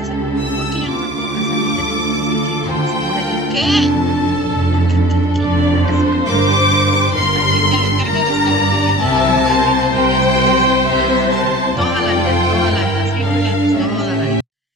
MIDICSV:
0, 0, Header, 1, 6, 480
1, 0, Start_track
1, 0, Key_signature, -1, "minor"
1, 0, Tempo, 921659
1, 445, Time_signature, 3, 2, 24, 8
1, 1880, Tempo, 888889
1, 4280, Tempo, 931677
1, 6680, Tempo, 1015228
1, 7160, Tempo, 1094891
1, 7457, End_track
2, 0, Start_track
2, 0, Title_t, "Violin section"
2, 0, Program_c, 0, 48
2, 208, Note_on_c, 0, 88, 96
2, 431, Note_off_c, 0, 88, 0
2, 450, Note_on_c, 0, 86, 108
2, 1401, Note_off_c, 0, 86, 0
2, 1402, Note_on_c, 0, 79, 121
2, 1877, Note_on_c, 0, 81, 101
2, 1882, Note_off_c, 0, 79, 0
2, 2839, Note_off_c, 0, 81, 0
2, 3309, Note_on_c, 0, 86, 127
2, 3768, Note_off_c, 0, 86, 0
2, 3791, Note_on_c, 0, 84, 127
2, 4277, Note_on_c, 0, 82, 127
2, 4279, Note_off_c, 0, 84, 0
2, 4752, Note_off_c, 0, 82, 0
2, 4762, Note_on_c, 0, 81, 127
2, 5243, Note_off_c, 0, 81, 0
2, 5245, Note_on_c, 0, 79, 126
2, 5721, Note_on_c, 0, 76, 120
2, 5722, Note_off_c, 0, 79, 0
2, 5957, Note_off_c, 0, 76, 0
2, 5959, Note_on_c, 0, 81, 104
2, 6191, Note_on_c, 0, 79, 115
2, 6193, Note_off_c, 0, 81, 0
2, 6916, Note_on_c, 0, 77, 107
2, 6917, Note_off_c, 0, 79, 0
2, 7156, Note_off_c, 0, 77, 0
2, 7162, Note_on_c, 0, 76, 100
2, 7457, Note_off_c, 0, 76, 0
2, 7457, End_track
3, 0, Start_track
3, 0, Title_t, "Viola section"
3, 0, Program_c, 1, 48
3, 0, Note_on_c, 1, 69, 76
3, 432, Note_off_c, 1, 69, 0
3, 446, Note_on_c, 1, 65, 69
3, 680, Note_off_c, 1, 65, 0
3, 688, Note_on_c, 1, 67, 81
3, 922, Note_on_c, 1, 69, 89
3, 923, Note_off_c, 1, 67, 0
3, 1390, Note_off_c, 1, 69, 0
3, 1396, Note_on_c, 1, 72, 80
3, 1639, Note_off_c, 1, 72, 0
3, 1644, Note_on_c, 1, 70, 71
3, 1881, Note_on_c, 1, 69, 95
3, 1882, Note_off_c, 1, 70, 0
3, 2841, Note_off_c, 1, 69, 0
3, 2847, Note_on_c, 1, 74, 99
3, 3077, Note_off_c, 1, 74, 0
3, 3077, Note_on_c, 1, 72, 101
3, 3786, Note_on_c, 1, 70, 94
3, 3791, Note_off_c, 1, 72, 0
3, 4030, Note_off_c, 1, 70, 0
3, 4034, Note_on_c, 1, 69, 87
3, 4275, Note_on_c, 1, 70, 90
3, 4280, Note_off_c, 1, 69, 0
3, 4515, Note_on_c, 1, 74, 85
3, 4519, Note_off_c, 1, 70, 0
3, 4760, Note_off_c, 1, 74, 0
3, 4761, Note_on_c, 1, 76, 97
3, 4997, Note_off_c, 1, 76, 0
3, 5011, Note_on_c, 1, 72, 121
3, 6175, Note_off_c, 1, 72, 0
3, 6194, Note_on_c, 1, 74, 99
3, 6427, Note_off_c, 1, 74, 0
3, 6436, Note_on_c, 1, 72, 98
3, 6683, Note_off_c, 1, 72, 0
3, 6686, Note_on_c, 1, 70, 91
3, 7159, Note_on_c, 1, 69, 74
3, 7163, Note_off_c, 1, 70, 0
3, 7397, Note_on_c, 1, 67, 70
3, 7398, Note_off_c, 1, 69, 0
3, 7457, Note_off_c, 1, 67, 0
3, 7457, End_track
4, 0, Start_track
4, 0, Title_t, "Violin section"
4, 0, Program_c, 2, 48
4, 0, Note_on_c, 2, 67, 54
4, 0, Note_on_c, 2, 69, 57
4, 190, Note_off_c, 2, 69, 0
4, 192, Note_off_c, 2, 67, 0
4, 198, Note_on_c, 2, 67, 59
4, 199, Note_on_c, 2, 69, 57
4, 438, Note_off_c, 2, 67, 0
4, 438, Note_off_c, 2, 69, 0
4, 681, Note_on_c, 2, 65, 61
4, 684, Note_on_c, 2, 69, 59
4, 1147, Note_off_c, 2, 65, 0
4, 1148, Note_off_c, 2, 69, 0
4, 1154, Note_on_c, 2, 69, 67
4, 1155, Note_on_c, 2, 65, 61
4, 1623, Note_off_c, 2, 65, 0
4, 1625, Note_off_c, 2, 69, 0
4, 1630, Note_on_c, 2, 65, 68
4, 1632, Note_on_c, 2, 69, 65
4, 1858, Note_off_c, 2, 69, 0
4, 1865, Note_on_c, 2, 69, 69
4, 1868, Note_on_c, 2, 62, 77
4, 1870, Note_off_c, 2, 65, 0
4, 2106, Note_off_c, 2, 69, 0
4, 2111, Note_off_c, 2, 62, 0
4, 2113, Note_on_c, 2, 69, 66
4, 2117, Note_on_c, 2, 62, 58
4, 2586, Note_off_c, 2, 69, 0
4, 2588, Note_off_c, 2, 62, 0
4, 2595, Note_on_c, 2, 62, 73
4, 2595, Note_on_c, 2, 69, 72
4, 3064, Note_off_c, 2, 62, 0
4, 3065, Note_off_c, 2, 69, 0
4, 3070, Note_on_c, 2, 62, 75
4, 3073, Note_on_c, 2, 69, 77
4, 3305, Note_off_c, 2, 62, 0
4, 3306, Note_off_c, 2, 69, 0
4, 3316, Note_on_c, 2, 58, 83
4, 3317, Note_on_c, 2, 70, 85
4, 3425, Note_off_c, 2, 58, 0
4, 3426, Note_off_c, 2, 70, 0
4, 3433, Note_on_c, 2, 62, 70
4, 3434, Note_on_c, 2, 67, 73
4, 3552, Note_off_c, 2, 62, 0
4, 3552, Note_off_c, 2, 67, 0
4, 3557, Note_on_c, 2, 58, 69
4, 3559, Note_on_c, 2, 70, 60
4, 3674, Note_off_c, 2, 58, 0
4, 3675, Note_off_c, 2, 70, 0
4, 3678, Note_on_c, 2, 67, 72
4, 3681, Note_on_c, 2, 62, 67
4, 3795, Note_off_c, 2, 67, 0
4, 3796, Note_off_c, 2, 62, 0
4, 3802, Note_on_c, 2, 58, 84
4, 3803, Note_on_c, 2, 70, 74
4, 3909, Note_off_c, 2, 58, 0
4, 3910, Note_off_c, 2, 70, 0
4, 3910, Note_on_c, 2, 62, 69
4, 3912, Note_on_c, 2, 67, 70
4, 4032, Note_off_c, 2, 62, 0
4, 4033, Note_off_c, 2, 67, 0
4, 4033, Note_on_c, 2, 58, 67
4, 4036, Note_on_c, 2, 70, 70
4, 4155, Note_off_c, 2, 58, 0
4, 4156, Note_on_c, 2, 62, 74
4, 4157, Note_off_c, 2, 70, 0
4, 4159, Note_on_c, 2, 67, 72
4, 4278, Note_on_c, 2, 58, 77
4, 4280, Note_off_c, 2, 62, 0
4, 4281, Note_off_c, 2, 67, 0
4, 4281, Note_on_c, 2, 70, 83
4, 4390, Note_off_c, 2, 58, 0
4, 4392, Note_off_c, 2, 70, 0
4, 4399, Note_on_c, 2, 62, 67
4, 4401, Note_on_c, 2, 67, 74
4, 4509, Note_on_c, 2, 58, 73
4, 4512, Note_on_c, 2, 70, 79
4, 4520, Note_off_c, 2, 62, 0
4, 4522, Note_off_c, 2, 67, 0
4, 4634, Note_on_c, 2, 67, 68
4, 4637, Note_off_c, 2, 58, 0
4, 4638, Note_off_c, 2, 70, 0
4, 4639, Note_on_c, 2, 62, 66
4, 4757, Note_off_c, 2, 67, 0
4, 4761, Note_off_c, 2, 62, 0
4, 4763, Note_on_c, 2, 67, 87
4, 4764, Note_on_c, 2, 70, 88
4, 4875, Note_off_c, 2, 67, 0
4, 4875, Note_off_c, 2, 70, 0
4, 4889, Note_on_c, 2, 72, 73
4, 4892, Note_on_c, 2, 64, 72
4, 5006, Note_off_c, 2, 72, 0
4, 5007, Note_off_c, 2, 64, 0
4, 5013, Note_on_c, 2, 67, 71
4, 5013, Note_on_c, 2, 70, 70
4, 5127, Note_off_c, 2, 70, 0
4, 5128, Note_off_c, 2, 67, 0
4, 5128, Note_on_c, 2, 64, 67
4, 5128, Note_on_c, 2, 72, 77
4, 5239, Note_on_c, 2, 70, 79
4, 5240, Note_on_c, 2, 67, 74
4, 5245, Note_off_c, 2, 64, 0
4, 5246, Note_off_c, 2, 72, 0
4, 5353, Note_off_c, 2, 67, 0
4, 5353, Note_off_c, 2, 70, 0
4, 5365, Note_on_c, 2, 72, 70
4, 5366, Note_on_c, 2, 64, 73
4, 5481, Note_on_c, 2, 67, 73
4, 5481, Note_on_c, 2, 70, 71
4, 5484, Note_off_c, 2, 72, 0
4, 5485, Note_off_c, 2, 64, 0
4, 5601, Note_on_c, 2, 72, 70
4, 5602, Note_off_c, 2, 67, 0
4, 5602, Note_off_c, 2, 70, 0
4, 5604, Note_on_c, 2, 64, 76
4, 5720, Note_off_c, 2, 72, 0
4, 5721, Note_on_c, 2, 67, 85
4, 5722, Note_off_c, 2, 64, 0
4, 5723, Note_on_c, 2, 70, 71
4, 5831, Note_off_c, 2, 67, 0
4, 5832, Note_off_c, 2, 70, 0
4, 5838, Note_on_c, 2, 64, 69
4, 5840, Note_on_c, 2, 72, 66
4, 5956, Note_off_c, 2, 64, 0
4, 5957, Note_off_c, 2, 72, 0
4, 5958, Note_on_c, 2, 70, 76
4, 5960, Note_on_c, 2, 67, 69
4, 6075, Note_off_c, 2, 70, 0
4, 6076, Note_off_c, 2, 67, 0
4, 6086, Note_on_c, 2, 64, 73
4, 6086, Note_on_c, 2, 72, 70
4, 6196, Note_on_c, 2, 65, 90
4, 6196, Note_on_c, 2, 69, 85
4, 6197, Note_off_c, 2, 72, 0
4, 6198, Note_off_c, 2, 64, 0
4, 6663, Note_off_c, 2, 65, 0
4, 6663, Note_off_c, 2, 69, 0
4, 6680, Note_on_c, 2, 64, 84
4, 6682, Note_on_c, 2, 70, 78
4, 6917, Note_off_c, 2, 64, 0
4, 6918, Note_off_c, 2, 70, 0
4, 6924, Note_on_c, 2, 62, 72
4, 6924, Note_on_c, 2, 69, 68
4, 7160, Note_off_c, 2, 62, 0
4, 7163, Note_on_c, 2, 67, 81
4, 7164, Note_off_c, 2, 69, 0
4, 7164, Note_on_c, 2, 61, 84
4, 7457, Note_off_c, 2, 61, 0
4, 7457, Note_off_c, 2, 67, 0
4, 7457, End_track
5, 0, Start_track
5, 0, Title_t, "Cello section"
5, 0, Program_c, 3, 48
5, 0, Note_on_c, 3, 37, 80
5, 389, Note_off_c, 3, 37, 0
5, 445, Note_on_c, 3, 38, 80
5, 865, Note_off_c, 3, 38, 0
5, 921, Note_on_c, 3, 38, 70
5, 1342, Note_off_c, 3, 38, 0
5, 1395, Note_on_c, 3, 38, 89
5, 1822, Note_off_c, 3, 38, 0
5, 1882, Note_on_c, 3, 41, 93
5, 2310, Note_off_c, 3, 41, 0
5, 2364, Note_on_c, 3, 41, 87
5, 2783, Note_off_c, 3, 41, 0
5, 2846, Note_on_c, 3, 41, 105
5, 3261, Note_off_c, 3, 41, 0
5, 3313, Note_on_c, 3, 43, 88
5, 3734, Note_off_c, 3, 43, 0
5, 3791, Note_on_c, 3, 43, 84
5, 4220, Note_off_c, 3, 43, 0
5, 4284, Note_on_c, 3, 43, 109
5, 4708, Note_off_c, 3, 43, 0
5, 4762, Note_on_c, 3, 48, 100
5, 5185, Note_off_c, 3, 48, 0
5, 5247, Note_on_c, 3, 48, 91
5, 5668, Note_off_c, 3, 48, 0
5, 5728, Note_on_c, 3, 48, 102
5, 6139, Note_off_c, 3, 48, 0
5, 6191, Note_on_c, 3, 41, 89
5, 6660, Note_off_c, 3, 41, 0
5, 6679, Note_on_c, 3, 43, 76
5, 7160, Note_off_c, 3, 43, 0
5, 7161, Note_on_c, 3, 45, 77
5, 7457, Note_off_c, 3, 45, 0
5, 7457, End_track
6, 0, Start_track
6, 0, Title_t, "Double bass section"
6, 0, Program_c, 4, 48
6, 0, Note_on_c, 4, 37, 74
6, 387, Note_off_c, 4, 37, 0
6, 442, Note_on_c, 4, 38, 77
6, 863, Note_off_c, 4, 38, 0
6, 918, Note_on_c, 4, 38, 81
6, 1341, Note_off_c, 4, 38, 0
6, 1398, Note_on_c, 4, 38, 80
6, 1823, Note_off_c, 4, 38, 0
6, 1879, Note_on_c, 4, 29, 87
6, 2309, Note_off_c, 4, 29, 0
6, 2365, Note_on_c, 4, 29, 92
6, 2783, Note_off_c, 4, 29, 0
6, 2840, Note_on_c, 4, 29, 91
6, 3258, Note_off_c, 4, 29, 0
6, 3312, Note_on_c, 4, 31, 88
6, 3734, Note_off_c, 4, 31, 0
6, 3786, Note_on_c, 4, 31, 102
6, 4218, Note_off_c, 4, 31, 0
6, 4276, Note_on_c, 4, 31, 93
6, 4705, Note_off_c, 4, 31, 0
6, 4763, Note_on_c, 4, 36, 103
6, 5186, Note_off_c, 4, 36, 0
6, 5249, Note_on_c, 4, 36, 103
6, 5668, Note_off_c, 4, 36, 0
6, 5729, Note_on_c, 4, 36, 96
6, 6140, Note_off_c, 4, 36, 0
6, 6198, Note_on_c, 4, 29, 95
6, 6664, Note_off_c, 4, 29, 0
6, 6688, Note_on_c, 4, 31, 80
6, 7164, Note_off_c, 4, 31, 0
6, 7169, Note_on_c, 4, 33, 78
6, 7457, Note_off_c, 4, 33, 0
6, 7457, End_track
0, 0, End_of_file